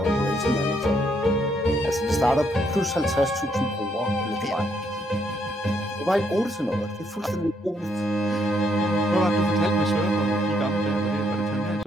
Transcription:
<<
  \new Staff \with { instrumentName = "Violin" } { \time 4/4 \key aes \major \tempo 4 = 59 ees''4 des''4 bes''16 aes''8. g''4 | g''4 aes''2~ aes''8 r8 | aes''1 | }
  \new Staff \with { instrumentName = "Violin" } { \time 4/4 \key aes \major bes'8 bes'8 bes'8 bes'8 bes'8 bes'8 des''8 des''8 | c''8 c''8 c''8 c''8 c''8 c''8 c''8 c''8 | c''1 | }
  \new Staff \with { instrumentName = "Viola" } { \time 4/4 \key aes \major aes'8 g'8 aes'8 bes'8 bes'4 c''8 des''8 | c''2.~ c''8 r8 | ees'1 | }
  \new Staff \with { instrumentName = "Cello" } { \clef bass \time 4/4 \key aes \major des,8 des,8 des,8 des,8 d,8 d,8 ees,8 ees,8 | aes,8 aes,8 aes,8 aes,8 aes,8 aes,8 aes,8 aes,8 | aes,1 | }
>>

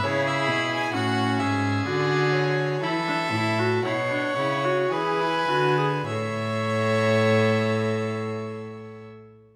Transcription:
<<
  \new Staff \with { instrumentName = "Violin" } { \time 3/4 \key a \major \tempo 4 = 56 cis''16 e''8 gis''16 fis''8 e''8 d''8 cis''8 | e''4 fis''4 gis''4 | e''2. | }
  \new Staff \with { instrumentName = "Violin" } { \time 3/4 \key a \major gis'4 fis'8 gis'4. | a'4 cis''4 b'4 | cis''2. | }
  \new Staff \with { instrumentName = "Viola" } { \time 3/4 \key a \major e'4 cis'4 fis'4 | e'16 d'16 e'16 fis'16 e'16 d'16 e'16 fis'16 gis'16 e'16 fis'16 gis'16 | a'2. | }
  \new Staff \with { instrumentName = "Cello" } { \clef bass \time 3/4 \key a \major cis8 b,8 a,8 gis,8 d4 | e8 a,8 b,8 cis8 e8 d8 | a,2. | }
>>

